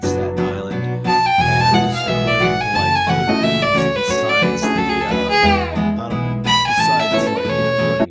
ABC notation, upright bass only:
X:1
M:4/4
L:1/8
Q:"Swing" 1/4=178
K:Emix
V:1 name="Upright bass" clef=bass
F,,,4 B,,,4 | E,,,4 B,,,4 | F,,,4 C,,4 | D,,4 C,,2 D,,2 |
E,,4 B,,,4 | A,,,4 E,,,4 |]